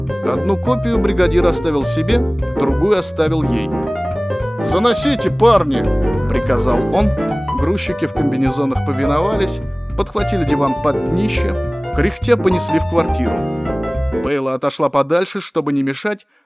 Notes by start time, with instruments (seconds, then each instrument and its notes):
0.07 upright bass G2, grand piano C5
0.23 grand piano G3 C4 F4 A4
0.28 grand piano G4
0.35 upright bass F2, grand piano C5
0.65 upright bass C2, grand piano D#5
0.93 upright bass A#1, grand piano G3 C4 F4 A4
1.23 upright bass G1, grand piano A4
1.40 grand piano G3 C4 F4 G4 A4
1.52 upright bass A1, grand piano A#4
1.81 upright bass A#1, grand piano D5
2.09 upright bass D2, grand piano G3 C4 F4 A4
2.39 upright bass B1, grand piano C5
2.55 grand piano F3 A#3 D#4 G4 A4, muted upright bass stroke
2.68 upright bass C#2, grand piano B4
2.86 muted upright bass stroke
2.96 upright bass F2, grand piano C#5
3.25 upright bass C2
3.42 grand piano F3 A#3 D#4 G4
3.54 upright bass D2
3.71 grand piano F3 A#3 D#4 G4
3.83 upright bass F2, grand piano D#5
3.95 grand piano F5
4.05 grand piano D#5
4.11 upright bass G2
4.16 grand piano D5
4.30 grand piano C5
4.39 upright bass A2, grand piano B4
4.58 grand piano E3 A3 D4 G4 D5
4.68 upright bass E2, grand piano F#5
4.90 grand piano D#5
4.98 upright bass D2
5.02 grand piano E5
5.07 upright bass C2
5.17 upright bass A1, grand piano C5
5.27 upright bass C2
5.56 upright bass B1
5.74 grand piano E3 A3 D4 F#4
5.84 upright bass G1, grand piano C5
6.02 grand piano E3 A3 D4 F#4
6.06 grand piano A#4
6.13 upright bass F#1, grand piano B4
6.34 grand piano C5
6.42 upright bass G1
6.48 grand piano B4
6.57 grand piano A4
6.67 upright bass A1, grand piano E3 A3 B4
6.72 grand piano D4 G4
6.77 grand piano C5
6.93 grand piano C#5
6.99 upright bass C2
7.04 grand piano D5
7.17 grand piano E3 A3 D4 E4 E5, muted upright bass stroke
7.28 upright bass D2, grand piano F#5
7.48 grand piano B5
7.58 upright bass E2, grand piano C5
7.86 upright bass G2, grand piano B4 D5
8.15 upright bass A2, grand piano E3 A3 D4 F#4 F#5
8.46 upright bass B2, grand piano B4 G5
8.75 upright bass G2, grand piano F#5
8.94 grand piano E5
9.03 upright bass C2, grand piano A#4 D#5
9.22 grand piano A#4 D5
9.31 upright bass A#1, grand piano F3 A#3 D#4 G4
9.61 upright bass F1
9.90 upright bass A1
10.08 muted upright bass stroke
10.18 upright bass A#1, grand piano D5 F5
10.47 upright bass D2, grand piano G3 C4 F4 A4 A5
10.65 grand piano D5 A5, muted upright bass stroke
10.76 upright bass A1
10.92 grand piano G3 C4 F4 A4
11.06 upright bass A#1
11.35 upright bass D2, grand piano F4 C5
11.55 grand piano D5
11.64 upright bass B1
11.72 grand piano E5
11.84 grand piano B4 F5
11.93 upright bass C#2
12.10 muted upright bass stroke
12.22 upright bass G#2
12.38 grand piano F3 A#3 D#4 G4
12.51 upright bass G2, grand piano D#5 A#5
12.69 grand piano D#5 A5
12.79 upright bass F2
12.97 grand piano F3 A#3 D#4 G4
13.08 upright bass D#2, grand piano D#5 G5
13.26 grand piano F3 A#3 D#4 G4 A#4 F5
13.37 upright bass D2
13.65 upright bass A1, grand piano E3 A3 D4 G4 C5 E5
13.83 grand piano E5
13.87 grand piano C5
13.94 upright bass C2
14.12 grand piano F#3 B3 E4 A4, muted upright bass stroke
14.25 upright bass D2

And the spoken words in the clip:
Одну копию бригадир оставил себе, другую оставил ей. «Заносите, парни!— приказал он. Грузчики в комбинезонах повиновались, подхватили диван под днище, кряхтя понесли в квартиру. Бейла отошла подальше, чтобы не мешать,